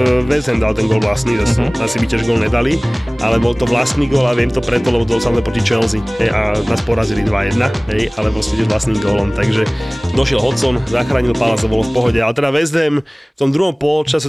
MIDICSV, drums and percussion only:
0, 0, Header, 1, 2, 480
1, 0, Start_track
1, 0, Key_signature, -3, "minor"
1, 0, Tempo, 480000
1, 546, Time_signature, 4, 2, 24, 8
1, 12193, End_track
2, 0, Start_track
2, 0, Title_t, "Drums"
2, 65, Note_on_c, 9, 36, 127
2, 65, Note_on_c, 9, 39, 119
2, 66, Note_on_c, 9, 42, 62
2, 72, Note_on_c, 9, 82, 44
2, 165, Note_off_c, 9, 36, 0
2, 165, Note_off_c, 9, 39, 0
2, 166, Note_off_c, 9, 42, 0
2, 172, Note_off_c, 9, 82, 0
2, 200, Note_on_c, 9, 82, 22
2, 300, Note_off_c, 9, 82, 0
2, 305, Note_on_c, 9, 46, 97
2, 312, Note_on_c, 9, 82, 78
2, 405, Note_off_c, 9, 46, 0
2, 412, Note_off_c, 9, 82, 0
2, 434, Note_on_c, 9, 42, 45
2, 440, Note_on_c, 9, 82, 33
2, 490, Note_off_c, 9, 42, 0
2, 490, Note_on_c, 9, 42, 60
2, 540, Note_off_c, 9, 82, 0
2, 545, Note_off_c, 9, 42, 0
2, 545, Note_on_c, 9, 42, 61
2, 546, Note_on_c, 9, 36, 122
2, 551, Note_on_c, 9, 82, 44
2, 645, Note_off_c, 9, 42, 0
2, 646, Note_off_c, 9, 36, 0
2, 651, Note_off_c, 9, 82, 0
2, 679, Note_on_c, 9, 82, 22
2, 779, Note_off_c, 9, 82, 0
2, 785, Note_on_c, 9, 46, 106
2, 791, Note_on_c, 9, 82, 77
2, 885, Note_off_c, 9, 46, 0
2, 891, Note_off_c, 9, 82, 0
2, 914, Note_on_c, 9, 37, 65
2, 914, Note_on_c, 9, 42, 52
2, 920, Note_on_c, 9, 82, 34
2, 1014, Note_off_c, 9, 37, 0
2, 1014, Note_off_c, 9, 42, 0
2, 1020, Note_off_c, 9, 82, 0
2, 1025, Note_on_c, 9, 36, 119
2, 1025, Note_on_c, 9, 39, 121
2, 1025, Note_on_c, 9, 42, 64
2, 1032, Note_on_c, 9, 82, 47
2, 1125, Note_off_c, 9, 36, 0
2, 1125, Note_off_c, 9, 39, 0
2, 1125, Note_off_c, 9, 42, 0
2, 1132, Note_off_c, 9, 82, 0
2, 1160, Note_on_c, 9, 82, 23
2, 1260, Note_off_c, 9, 82, 0
2, 1266, Note_on_c, 9, 46, 94
2, 1272, Note_on_c, 9, 82, 79
2, 1366, Note_off_c, 9, 46, 0
2, 1372, Note_off_c, 9, 82, 0
2, 1395, Note_on_c, 9, 42, 49
2, 1401, Note_on_c, 9, 82, 34
2, 1495, Note_off_c, 9, 42, 0
2, 1501, Note_off_c, 9, 82, 0
2, 1505, Note_on_c, 9, 36, 118
2, 1507, Note_on_c, 9, 42, 62
2, 1513, Note_on_c, 9, 82, 42
2, 1605, Note_off_c, 9, 36, 0
2, 1607, Note_off_c, 9, 42, 0
2, 1613, Note_off_c, 9, 82, 0
2, 1641, Note_on_c, 9, 82, 22
2, 1741, Note_off_c, 9, 82, 0
2, 1747, Note_on_c, 9, 37, 86
2, 1747, Note_on_c, 9, 46, 111
2, 1753, Note_on_c, 9, 82, 82
2, 1847, Note_off_c, 9, 37, 0
2, 1847, Note_off_c, 9, 46, 0
2, 1853, Note_off_c, 9, 82, 0
2, 1875, Note_on_c, 9, 42, 53
2, 1881, Note_on_c, 9, 82, 35
2, 1975, Note_off_c, 9, 42, 0
2, 1981, Note_off_c, 9, 82, 0
2, 1985, Note_on_c, 9, 36, 126
2, 1986, Note_on_c, 9, 39, 117
2, 1987, Note_on_c, 9, 42, 64
2, 1993, Note_on_c, 9, 82, 47
2, 2085, Note_off_c, 9, 36, 0
2, 2086, Note_off_c, 9, 39, 0
2, 2087, Note_off_c, 9, 42, 0
2, 2093, Note_off_c, 9, 82, 0
2, 2122, Note_on_c, 9, 82, 22
2, 2222, Note_off_c, 9, 82, 0
2, 2227, Note_on_c, 9, 46, 93
2, 2233, Note_on_c, 9, 82, 80
2, 2327, Note_off_c, 9, 46, 0
2, 2333, Note_off_c, 9, 82, 0
2, 2356, Note_on_c, 9, 42, 46
2, 2363, Note_on_c, 9, 82, 33
2, 2411, Note_off_c, 9, 42, 0
2, 2411, Note_on_c, 9, 42, 60
2, 2463, Note_off_c, 9, 82, 0
2, 2466, Note_off_c, 9, 42, 0
2, 2466, Note_on_c, 9, 36, 116
2, 2466, Note_on_c, 9, 42, 62
2, 2473, Note_on_c, 9, 82, 46
2, 2566, Note_off_c, 9, 36, 0
2, 2566, Note_off_c, 9, 42, 0
2, 2573, Note_off_c, 9, 82, 0
2, 2602, Note_on_c, 9, 82, 23
2, 2702, Note_off_c, 9, 82, 0
2, 2707, Note_on_c, 9, 46, 102
2, 2713, Note_on_c, 9, 82, 83
2, 2807, Note_off_c, 9, 46, 0
2, 2813, Note_off_c, 9, 82, 0
2, 2835, Note_on_c, 9, 39, 36
2, 2836, Note_on_c, 9, 37, 64
2, 2836, Note_on_c, 9, 42, 54
2, 2842, Note_on_c, 9, 82, 36
2, 2935, Note_off_c, 9, 39, 0
2, 2936, Note_off_c, 9, 37, 0
2, 2936, Note_off_c, 9, 42, 0
2, 2942, Note_off_c, 9, 82, 0
2, 2946, Note_on_c, 9, 36, 118
2, 2946, Note_on_c, 9, 39, 118
2, 2947, Note_on_c, 9, 42, 66
2, 2953, Note_on_c, 9, 82, 47
2, 3046, Note_off_c, 9, 36, 0
2, 3046, Note_off_c, 9, 39, 0
2, 3047, Note_off_c, 9, 42, 0
2, 3053, Note_off_c, 9, 82, 0
2, 3083, Note_on_c, 9, 82, 23
2, 3183, Note_off_c, 9, 82, 0
2, 3189, Note_on_c, 9, 46, 90
2, 3195, Note_on_c, 9, 82, 84
2, 3289, Note_off_c, 9, 46, 0
2, 3295, Note_off_c, 9, 82, 0
2, 3315, Note_on_c, 9, 42, 53
2, 3321, Note_on_c, 9, 82, 34
2, 3415, Note_off_c, 9, 42, 0
2, 3421, Note_off_c, 9, 82, 0
2, 3426, Note_on_c, 9, 36, 114
2, 3427, Note_on_c, 9, 42, 66
2, 3434, Note_on_c, 9, 82, 46
2, 3526, Note_off_c, 9, 36, 0
2, 3527, Note_off_c, 9, 42, 0
2, 3534, Note_off_c, 9, 82, 0
2, 3562, Note_on_c, 9, 82, 23
2, 3662, Note_off_c, 9, 82, 0
2, 3666, Note_on_c, 9, 37, 88
2, 3666, Note_on_c, 9, 46, 106
2, 3673, Note_on_c, 9, 82, 86
2, 3766, Note_off_c, 9, 37, 0
2, 3766, Note_off_c, 9, 46, 0
2, 3773, Note_off_c, 9, 82, 0
2, 3795, Note_on_c, 9, 42, 55
2, 3801, Note_on_c, 9, 82, 36
2, 3895, Note_off_c, 9, 42, 0
2, 3901, Note_off_c, 9, 82, 0
2, 3904, Note_on_c, 9, 39, 118
2, 3905, Note_on_c, 9, 42, 67
2, 3906, Note_on_c, 9, 36, 115
2, 3911, Note_on_c, 9, 82, 49
2, 4004, Note_off_c, 9, 39, 0
2, 4005, Note_off_c, 9, 42, 0
2, 4007, Note_off_c, 9, 36, 0
2, 4011, Note_off_c, 9, 82, 0
2, 4040, Note_on_c, 9, 82, 24
2, 4140, Note_off_c, 9, 82, 0
2, 4145, Note_on_c, 9, 46, 90
2, 4151, Note_on_c, 9, 82, 84
2, 4245, Note_off_c, 9, 46, 0
2, 4251, Note_off_c, 9, 82, 0
2, 4274, Note_on_c, 9, 42, 49
2, 4280, Note_on_c, 9, 82, 34
2, 4329, Note_off_c, 9, 42, 0
2, 4329, Note_on_c, 9, 42, 61
2, 4380, Note_off_c, 9, 82, 0
2, 4386, Note_on_c, 9, 36, 114
2, 4392, Note_on_c, 9, 82, 46
2, 4429, Note_off_c, 9, 42, 0
2, 4486, Note_off_c, 9, 36, 0
2, 4492, Note_off_c, 9, 82, 0
2, 4521, Note_on_c, 9, 82, 24
2, 4621, Note_off_c, 9, 82, 0
2, 4627, Note_on_c, 9, 46, 104
2, 4633, Note_on_c, 9, 82, 85
2, 4727, Note_off_c, 9, 46, 0
2, 4733, Note_off_c, 9, 82, 0
2, 4755, Note_on_c, 9, 37, 62
2, 4755, Note_on_c, 9, 42, 57
2, 4762, Note_on_c, 9, 82, 35
2, 4855, Note_off_c, 9, 37, 0
2, 4855, Note_off_c, 9, 42, 0
2, 4862, Note_off_c, 9, 82, 0
2, 4866, Note_on_c, 9, 36, 119
2, 4866, Note_on_c, 9, 39, 120
2, 4867, Note_on_c, 9, 42, 73
2, 4873, Note_on_c, 9, 82, 50
2, 4966, Note_off_c, 9, 36, 0
2, 4966, Note_off_c, 9, 39, 0
2, 4967, Note_off_c, 9, 42, 0
2, 4973, Note_off_c, 9, 82, 0
2, 5001, Note_on_c, 9, 82, 24
2, 5101, Note_off_c, 9, 82, 0
2, 5105, Note_on_c, 9, 46, 91
2, 5112, Note_on_c, 9, 82, 85
2, 5205, Note_off_c, 9, 46, 0
2, 5212, Note_off_c, 9, 82, 0
2, 5235, Note_on_c, 9, 42, 55
2, 5242, Note_on_c, 9, 82, 36
2, 5335, Note_off_c, 9, 42, 0
2, 5342, Note_off_c, 9, 82, 0
2, 5346, Note_on_c, 9, 36, 117
2, 5348, Note_on_c, 9, 42, 66
2, 5354, Note_on_c, 9, 82, 45
2, 5446, Note_off_c, 9, 36, 0
2, 5448, Note_off_c, 9, 42, 0
2, 5454, Note_off_c, 9, 82, 0
2, 5483, Note_on_c, 9, 82, 23
2, 5583, Note_off_c, 9, 82, 0
2, 5588, Note_on_c, 9, 37, 83
2, 5588, Note_on_c, 9, 46, 105
2, 5594, Note_on_c, 9, 82, 85
2, 5688, Note_off_c, 9, 37, 0
2, 5688, Note_off_c, 9, 46, 0
2, 5694, Note_off_c, 9, 82, 0
2, 5716, Note_on_c, 9, 42, 57
2, 5723, Note_on_c, 9, 82, 37
2, 5816, Note_off_c, 9, 42, 0
2, 5823, Note_off_c, 9, 82, 0
2, 5827, Note_on_c, 9, 36, 116
2, 5828, Note_on_c, 9, 39, 122
2, 5828, Note_on_c, 9, 42, 69
2, 5835, Note_on_c, 9, 82, 47
2, 5927, Note_off_c, 9, 36, 0
2, 5928, Note_off_c, 9, 39, 0
2, 5928, Note_off_c, 9, 42, 0
2, 5935, Note_off_c, 9, 82, 0
2, 5962, Note_on_c, 9, 82, 24
2, 6062, Note_off_c, 9, 82, 0
2, 6068, Note_on_c, 9, 46, 87
2, 6074, Note_on_c, 9, 82, 87
2, 6168, Note_off_c, 9, 46, 0
2, 6174, Note_off_c, 9, 82, 0
2, 6198, Note_on_c, 9, 42, 49
2, 6204, Note_on_c, 9, 82, 35
2, 6254, Note_off_c, 9, 42, 0
2, 6254, Note_on_c, 9, 42, 65
2, 6304, Note_off_c, 9, 82, 0
2, 6307, Note_on_c, 9, 36, 114
2, 6315, Note_on_c, 9, 82, 44
2, 6354, Note_off_c, 9, 42, 0
2, 6407, Note_off_c, 9, 36, 0
2, 6415, Note_off_c, 9, 82, 0
2, 6443, Note_on_c, 9, 82, 23
2, 6543, Note_off_c, 9, 82, 0
2, 6548, Note_on_c, 9, 46, 102
2, 6554, Note_on_c, 9, 82, 80
2, 6648, Note_off_c, 9, 46, 0
2, 6654, Note_off_c, 9, 82, 0
2, 6676, Note_on_c, 9, 37, 61
2, 6676, Note_on_c, 9, 39, 39
2, 6676, Note_on_c, 9, 42, 55
2, 6682, Note_on_c, 9, 82, 37
2, 6776, Note_off_c, 9, 37, 0
2, 6776, Note_off_c, 9, 39, 0
2, 6776, Note_off_c, 9, 42, 0
2, 6782, Note_off_c, 9, 82, 0
2, 6787, Note_on_c, 9, 36, 115
2, 6787, Note_on_c, 9, 39, 126
2, 6788, Note_on_c, 9, 42, 73
2, 6794, Note_on_c, 9, 82, 48
2, 6887, Note_off_c, 9, 36, 0
2, 6887, Note_off_c, 9, 39, 0
2, 6888, Note_off_c, 9, 42, 0
2, 6894, Note_off_c, 9, 82, 0
2, 6915, Note_on_c, 9, 36, 61
2, 6922, Note_on_c, 9, 82, 23
2, 7015, Note_off_c, 9, 36, 0
2, 7022, Note_off_c, 9, 82, 0
2, 7027, Note_on_c, 9, 46, 93
2, 7033, Note_on_c, 9, 82, 83
2, 7127, Note_off_c, 9, 46, 0
2, 7133, Note_off_c, 9, 82, 0
2, 7156, Note_on_c, 9, 42, 55
2, 7162, Note_on_c, 9, 82, 34
2, 7256, Note_off_c, 9, 42, 0
2, 7262, Note_off_c, 9, 82, 0
2, 7267, Note_on_c, 9, 36, 115
2, 7269, Note_on_c, 9, 42, 69
2, 7275, Note_on_c, 9, 82, 46
2, 7367, Note_off_c, 9, 36, 0
2, 7369, Note_off_c, 9, 42, 0
2, 7375, Note_off_c, 9, 82, 0
2, 7403, Note_on_c, 9, 82, 23
2, 7503, Note_off_c, 9, 82, 0
2, 7508, Note_on_c, 9, 37, 80
2, 7508, Note_on_c, 9, 46, 106
2, 7514, Note_on_c, 9, 82, 86
2, 7608, Note_off_c, 9, 37, 0
2, 7608, Note_off_c, 9, 46, 0
2, 7614, Note_off_c, 9, 82, 0
2, 7637, Note_on_c, 9, 42, 59
2, 7643, Note_on_c, 9, 82, 36
2, 7737, Note_off_c, 9, 42, 0
2, 7743, Note_off_c, 9, 82, 0
2, 7747, Note_on_c, 9, 36, 122
2, 7748, Note_on_c, 9, 39, 125
2, 7749, Note_on_c, 9, 42, 71
2, 7755, Note_on_c, 9, 82, 49
2, 7847, Note_off_c, 9, 36, 0
2, 7848, Note_off_c, 9, 39, 0
2, 7849, Note_off_c, 9, 42, 0
2, 7855, Note_off_c, 9, 82, 0
2, 7882, Note_on_c, 9, 82, 24
2, 7982, Note_off_c, 9, 82, 0
2, 7988, Note_on_c, 9, 46, 92
2, 7994, Note_on_c, 9, 82, 85
2, 8088, Note_off_c, 9, 46, 0
2, 8094, Note_off_c, 9, 82, 0
2, 8116, Note_on_c, 9, 42, 50
2, 8123, Note_on_c, 9, 82, 34
2, 8171, Note_off_c, 9, 42, 0
2, 8171, Note_on_c, 9, 42, 65
2, 8223, Note_off_c, 9, 82, 0
2, 8226, Note_on_c, 9, 36, 116
2, 8228, Note_off_c, 9, 42, 0
2, 8228, Note_on_c, 9, 42, 69
2, 8228, Note_on_c, 9, 49, 76
2, 8234, Note_on_c, 9, 82, 44
2, 8326, Note_off_c, 9, 36, 0
2, 8328, Note_off_c, 9, 42, 0
2, 8328, Note_off_c, 9, 49, 0
2, 8334, Note_off_c, 9, 82, 0
2, 8362, Note_on_c, 9, 82, 22
2, 8462, Note_off_c, 9, 82, 0
2, 8467, Note_on_c, 9, 46, 112
2, 8473, Note_on_c, 9, 82, 80
2, 8567, Note_off_c, 9, 46, 0
2, 8573, Note_off_c, 9, 82, 0
2, 8595, Note_on_c, 9, 37, 60
2, 8595, Note_on_c, 9, 42, 57
2, 8602, Note_on_c, 9, 82, 34
2, 8695, Note_off_c, 9, 37, 0
2, 8695, Note_off_c, 9, 42, 0
2, 8702, Note_off_c, 9, 82, 0
2, 8706, Note_on_c, 9, 36, 120
2, 8707, Note_on_c, 9, 39, 127
2, 8708, Note_on_c, 9, 42, 75
2, 8714, Note_on_c, 9, 82, 46
2, 8806, Note_off_c, 9, 36, 0
2, 8807, Note_off_c, 9, 39, 0
2, 8808, Note_off_c, 9, 42, 0
2, 8814, Note_off_c, 9, 82, 0
2, 8843, Note_on_c, 9, 82, 23
2, 8943, Note_off_c, 9, 82, 0
2, 8946, Note_on_c, 9, 46, 97
2, 8953, Note_on_c, 9, 82, 79
2, 9046, Note_off_c, 9, 46, 0
2, 9053, Note_off_c, 9, 82, 0
2, 9074, Note_on_c, 9, 42, 57
2, 9081, Note_on_c, 9, 82, 33
2, 9174, Note_off_c, 9, 42, 0
2, 9181, Note_off_c, 9, 82, 0
2, 9185, Note_on_c, 9, 36, 120
2, 9187, Note_on_c, 9, 42, 68
2, 9193, Note_on_c, 9, 82, 44
2, 9285, Note_off_c, 9, 36, 0
2, 9287, Note_off_c, 9, 42, 0
2, 9293, Note_off_c, 9, 82, 0
2, 9323, Note_on_c, 9, 82, 22
2, 9423, Note_off_c, 9, 82, 0
2, 9427, Note_on_c, 9, 37, 76
2, 9427, Note_on_c, 9, 46, 108
2, 9433, Note_on_c, 9, 82, 80
2, 9527, Note_off_c, 9, 37, 0
2, 9527, Note_off_c, 9, 46, 0
2, 9533, Note_off_c, 9, 82, 0
2, 9557, Note_on_c, 9, 42, 58
2, 9563, Note_on_c, 9, 82, 36
2, 9657, Note_off_c, 9, 42, 0
2, 9663, Note_off_c, 9, 82, 0
2, 9666, Note_on_c, 9, 36, 124
2, 9668, Note_on_c, 9, 39, 125
2, 9668, Note_on_c, 9, 42, 71
2, 9674, Note_on_c, 9, 82, 47
2, 9766, Note_off_c, 9, 36, 0
2, 9768, Note_off_c, 9, 39, 0
2, 9768, Note_off_c, 9, 42, 0
2, 9774, Note_off_c, 9, 82, 0
2, 9801, Note_on_c, 9, 82, 23
2, 9901, Note_off_c, 9, 82, 0
2, 9907, Note_on_c, 9, 46, 94
2, 9913, Note_on_c, 9, 82, 81
2, 10007, Note_off_c, 9, 46, 0
2, 10013, Note_off_c, 9, 82, 0
2, 10035, Note_on_c, 9, 42, 49
2, 10041, Note_on_c, 9, 82, 33
2, 10090, Note_off_c, 9, 42, 0
2, 10090, Note_on_c, 9, 42, 68
2, 10141, Note_off_c, 9, 82, 0
2, 10146, Note_on_c, 9, 36, 123
2, 10152, Note_on_c, 9, 82, 42
2, 10190, Note_off_c, 9, 42, 0
2, 10246, Note_off_c, 9, 36, 0
2, 10252, Note_off_c, 9, 82, 0
2, 10280, Note_on_c, 9, 82, 21
2, 10380, Note_off_c, 9, 82, 0
2, 10385, Note_on_c, 9, 46, 110
2, 10391, Note_on_c, 9, 82, 77
2, 10485, Note_off_c, 9, 46, 0
2, 10491, Note_off_c, 9, 82, 0
2, 10514, Note_on_c, 9, 39, 40
2, 10515, Note_on_c, 9, 37, 59
2, 10515, Note_on_c, 9, 42, 56
2, 10521, Note_on_c, 9, 82, 34
2, 10614, Note_off_c, 9, 39, 0
2, 10615, Note_off_c, 9, 37, 0
2, 10615, Note_off_c, 9, 42, 0
2, 10621, Note_off_c, 9, 82, 0
2, 10625, Note_on_c, 9, 36, 123
2, 10626, Note_on_c, 9, 39, 127
2, 10627, Note_on_c, 9, 42, 68
2, 10633, Note_on_c, 9, 82, 46
2, 10725, Note_off_c, 9, 36, 0
2, 10726, Note_off_c, 9, 39, 0
2, 10727, Note_off_c, 9, 42, 0
2, 10733, Note_off_c, 9, 82, 0
2, 10761, Note_on_c, 9, 82, 22
2, 10861, Note_off_c, 9, 82, 0
2, 10866, Note_on_c, 9, 46, 94
2, 10872, Note_on_c, 9, 82, 77
2, 10966, Note_off_c, 9, 46, 0
2, 10972, Note_off_c, 9, 82, 0
2, 10994, Note_on_c, 9, 42, 53
2, 11001, Note_on_c, 9, 82, 33
2, 11094, Note_off_c, 9, 42, 0
2, 11101, Note_off_c, 9, 82, 0
2, 11105, Note_on_c, 9, 36, 126
2, 11107, Note_on_c, 9, 42, 66
2, 11113, Note_on_c, 9, 82, 43
2, 11205, Note_off_c, 9, 36, 0
2, 11207, Note_off_c, 9, 42, 0
2, 11213, Note_off_c, 9, 82, 0
2, 11240, Note_on_c, 9, 82, 21
2, 11340, Note_off_c, 9, 82, 0
2, 11346, Note_on_c, 9, 37, 81
2, 11346, Note_on_c, 9, 46, 111
2, 11352, Note_on_c, 9, 82, 79
2, 11446, Note_off_c, 9, 37, 0
2, 11446, Note_off_c, 9, 46, 0
2, 11452, Note_off_c, 9, 82, 0
2, 11475, Note_on_c, 9, 42, 54
2, 11481, Note_on_c, 9, 82, 33
2, 11575, Note_off_c, 9, 42, 0
2, 11581, Note_off_c, 9, 82, 0
2, 11585, Note_on_c, 9, 36, 127
2, 11586, Note_on_c, 9, 39, 127
2, 11586, Note_on_c, 9, 42, 69
2, 11592, Note_on_c, 9, 82, 45
2, 11685, Note_off_c, 9, 36, 0
2, 11686, Note_off_c, 9, 39, 0
2, 11686, Note_off_c, 9, 42, 0
2, 11692, Note_off_c, 9, 82, 0
2, 11720, Note_on_c, 9, 82, 21
2, 11820, Note_off_c, 9, 82, 0
2, 11826, Note_on_c, 9, 46, 93
2, 11832, Note_on_c, 9, 82, 78
2, 11926, Note_off_c, 9, 46, 0
2, 11932, Note_off_c, 9, 82, 0
2, 11954, Note_on_c, 9, 42, 51
2, 11960, Note_on_c, 9, 82, 32
2, 12009, Note_off_c, 9, 42, 0
2, 12009, Note_on_c, 9, 42, 64
2, 12060, Note_off_c, 9, 82, 0
2, 12065, Note_on_c, 9, 36, 127
2, 12066, Note_off_c, 9, 42, 0
2, 12066, Note_on_c, 9, 42, 66
2, 12072, Note_on_c, 9, 82, 42
2, 12165, Note_off_c, 9, 36, 0
2, 12166, Note_off_c, 9, 42, 0
2, 12172, Note_off_c, 9, 82, 0
2, 12193, End_track
0, 0, End_of_file